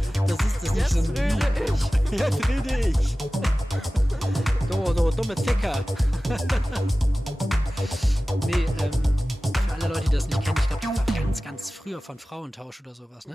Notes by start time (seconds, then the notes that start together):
0.03 C3, closed hi-hat, shaker
0.14 G2, open hi-hat
0.28 G2, closed hi-hat, shaker
0.40 G2, kick, clap, closed hi-hat, shaker
0.53 G2, closed hi-hat, shaker
0.65 F1 G2, open hi-hat
0.79 G2, kick, closed hi-hat, shaker
0.91 G2, kick, closed hi-hat, shaker
1.05 C3, closed hi-hat, shaker
1.16 G1 G2, open hi-hat
1.30 G2, closed hi-hat, shaker
1.41 G3, kick, clap, closed hi-hat, shaker
1.55 G2, closed hi-hat, shaker
1.67 G1 G2, open hi-hat
1.80 G2, closed hi-hat, shaker
1.93 G2, kick, closed hi-hat, shaker
2.06 C3, closed hi-hat, shaker
2.18 G2, open hi-hat
2.32 D3, closed hi-hat, shaker
2.43 G2, kick, clap, closed hi-hat, shaker
2.57 A#2, closed hi-hat, shaker
2.69 F1 G1, open hi-hat
2.82 G2, kick, closed hi-hat, shaker
2.94 G2, kick, closed hi-hat, shaker
3.08 C3, closed hi-hat, shaker
3.20 D3, open hi-hat
3.33 G3, closed hi-hat, mid tom, shaker
3.45 D3, kick, clap, closed hi-hat, shaker
3.59 G2, closed hi-hat, shaker
3.71 G2, open hi-hat
3.84 F2, closed hi-hat, shaker
3.96 G2, kick, closed hi-hat, shaker
4.10 C3, closed hi-hat, shaker
4.21 G2, open hi-hat
4.35 G2, closed hi-hat, mid tom, shaker
4.46 G2, kick, clap, closed hi-hat, shaker
4.60 G2, closed hi-hat, mid tom, shaker
4.72 G2, open hi-hat
4.86 G2, kick, closed hi-hat, mid tom, shaker
4.97 G2, kick, closed hi-hat, shaker
5.11 C3, closed hi-hat, shaker
5.23 G2, open hi-hat
5.37 G2, closed hi-hat, mid tom, shaker
5.48 G3, kick, clap, closed hi-hat, shaker
5.62 G2, closed hi-hat, shaker
5.74 G2, open hi-hat
5.88 G2, closed hi-hat, shaker
5.99 G2, kick, closed hi-hat, shaker
6.13 C3, closed hi-hat, shaker
6.25 G1, mid tom, open hi-hat
6.38 F2, closed hi-hat, shaker
6.50 F2, kick, clap, closed hi-hat, shaker
6.64 G2, closed hi-hat, shaker
6.75 G2, open hi-hat
6.89 G#2, kick, closed hi-hat, shaker
7.01 G2, kick, closed hi-hat, shaker
7.15 C3, closed hi-hat, shaker
7.26 D3, open hi-hat
7.40 G3, closed hi-hat, mid tom, shaker
7.52 D3, kick, clap, closed hi-hat, shaker
7.66 G2, closed hi-hat, shaker
7.77 G2, open hi-hat
7.91 F2, closed hi-hat, shaker
8.03 G2, kick, closed hi-hat, shaker
8.16 C3, closed hi-hat, shaker
8.28 G2, open hi-hat
8.42 G2, closed hi-hat, mid tom, shaker
8.53 G2, kick, clap, closed hi-hat, shaker
8.67 G2, closed hi-hat, mid tom, shaker
8.79 G2, open hi-hat
8.93 G2, kick, closed hi-hat, mid tom, shaker
9.04 G2, kick, closed hi-hat, shaker
9.18 C3, closed hi-hat, shaker
9.30 G2, open hi-hat
9.44 G2, closed hi-hat, mid tom, shaker
9.55 G3, kick, clap, closed hi-hat, shaker
9.68 G2, closed hi-hat, shaker
9.81 G2, open hi-hat
9.94 G2, closed hi-hat, shaker
10.06 G2, kick, closed hi-hat, shaker
10.20 C3, closed hi-hat, shaker
10.31 G2, mid tom, open hi-hat
10.45 G2, closed hi-hat, shaker
10.57 G2, kick, clap, open hi-hat, shaker
10.71 G2, closed hi-hat, shaker
10.82 A#3, open hi-hat
10.95 C3, kick, closed hi-hat, shaker
11.08 G1 G2, snare, floor tom